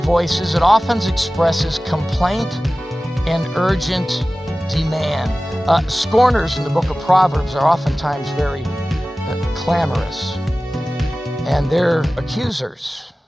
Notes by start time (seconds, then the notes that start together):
Already playing: F#4 C#6
0.04 F#1 A4 C#5 F#5, kick, closed hi-hat
0.30 F#2 A3 C#4 F#4 A4, closed hi-hat, high conga
0.43 F#2, closed hi-hat
0.56 F#1, kick, snare, closed hi-hat
0.69 A3 C#4 F#4 A4
0.82 F#2 A4, closed hi-hat
0.95 F#2, closed hi-hat
1.08 F#1 A3 C#4 F#4 A4, kick, closed hi-hat
1.22 closed hi-hat
1.34 F#2 A3 C#4 F#4 A4, closed hi-hat
1.48 F#2 B4, closed hi-hat
1.60 F#1, kick, snare, closed hi-hat
1.73 A3 C#4 F#4 A4, closed hi-hat
1.87 F#2, closed hi-hat
2.00 F#2 A3 C#4 F#4 A4 C#5, closed hi-hat
2.13 B1 B4 D5 D6, kick, closed hi-hat
2.39 B2 B3 D4 F#4 B4, closed hi-hat, high conga
2.52 B2, closed hi-hat
2.65 B1 A4, kick, snare, closed hi-hat
2.78 B3 D4 F#4 B4
2.91 B2, closed hi-hat
3.04 B2 B4, closed hi-hat, high conga
3.17 B1 B3 D4 F#4 B4 D5, kick, closed hi-hat
3.30 snare, closed hi-hat
3.43 B2 B3 D4 F#4 B4, closed hi-hat
3.56 B2 B4, closed hi-hat
3.69 B1 B4, kick, snare, closed hi-hat
3.82 B3 D4 F#4 B4, closed hi-hat
3.95 B2 A4, closed hi-hat
4.08 B2 B3 D4 F#4 B4, closed hi-hat
4.21 F#1 A4 C#5 F#5 C#6, kick, closed hi-hat
4.47 F#2 A3 C#4 F#4 A4 C#5, closed hi-hat, high conga
4.61 F#2, closed hi-hat
4.73 F#1, kick, snare, closed hi-hat
4.87 A3 C#4 F#4 A4
5.00 F#2 D5, closed hi-hat
5.13 F#2, closed hi-hat
5.26 F#1 A3 C#4 F#4 A4 E5, kick, closed hi-hat
5.39 closed hi-hat
5.52 F#2 A3 C#4 F#4 A4, closed hi-hat
5.65 F#2, closed hi-hat
5.78 F#1, kick, snare, closed hi-hat
5.91 A3 C#4 F#4 A4, closed hi-hat
6.04 F#2 D5, closed hi-hat
6.17 F#2 A3 C#4 F#4 A4, closed hi-hat
6.30 C#2 G#4 E5, kick, closed hi-hat
6.56 C#3 G#3 C#4 E4 G#4, closed hi-hat, high conga
6.69 C#3, closed hi-hat
6.82 C#2 C#5, kick, snare, closed hi-hat
6.95 G#3 C#4 E4 G#4
7.08 C#3, closed hi-hat
7.21 C#3, closed hi-hat, high conga
7.34 C#2 G#3 C#4 E4 G#4, kick, closed hi-hat
7.48 snare, closed hi-hat
7.60 C#3 G#3 C#4 E4 G#4, closed hi-hat
7.73 C#3, closed hi-hat
7.87 C#2, kick, snare, closed hi-hat
8.00 G#3 C#4 E4 G#4, closed hi-hat
8.13 C#3 F#4, closed hi-hat
8.25 C#3 G#3 C#4 E4 G#4, closed hi-hat
8.39 F#1 A4 F#5 C#6, kick, closed hi-hat
8.65 F#2 A3 C#4 F#4 A4, closed hi-hat, high conga
8.78 F#2, closed hi-hat
8.91 F#1, kick, snare, closed hi-hat
9.04 A3 C#4 F#4 A4
9.17 F#2 A4, closed hi-hat
9.30 F#2, closed hi-hat
9.43 F#1 A3 C#4 F#4 A4 B4, kick, closed hi-hat
9.56 closed hi-hat
9.69 F#2 A3 C#4 F#4 A4, closed hi-hat
9.82 F#2, closed hi-hat
9.95 F#1 A4, kick, snare, closed hi-hat
10.08 A3 C#4 F#4 A4, closed hi-hat
10.21 F#2, closed hi-hat
10.34 F#2 A3 C#4 F#4 A4, closed hi-hat
10.47 B1 F#4 B4 D5 D6, kick, closed hi-hat
10.60 closed hi-hat
10.73 B2 B3 D4 F#4 B4, closed hi-hat, high conga
10.86 B2, closed hi-hat
10.99 B1, kick, snare, closed hi-hat
11.13 B3 D4 F#4 B4, closed hi-hat
11.25 B2, closed hi-hat
11.39 B2, closed hi-hat, high conga
11.52 B1 B3 D4 F#4 B4, kick, closed hi-hat
11.65 snare, closed hi-hat
11.78 B2 B3 D4 F#4 B4, closed hi-hat
11.91 B2, closed hi-hat
12.04 B1, kick, snare, closed hi-hat, high tom
12.17 B3 D4 F#4 B4, closed hi-hat, high tom
12.30 B2, closed hi-hat
12.43 B2 B3 D4 F#4 B4, closed hi-hat, mid tom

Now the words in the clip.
voices, it often expresses complaint and urgent demand. Uh, scorners in the book of Proverbs are oftentimes very uh, clamorous, and they're accusers.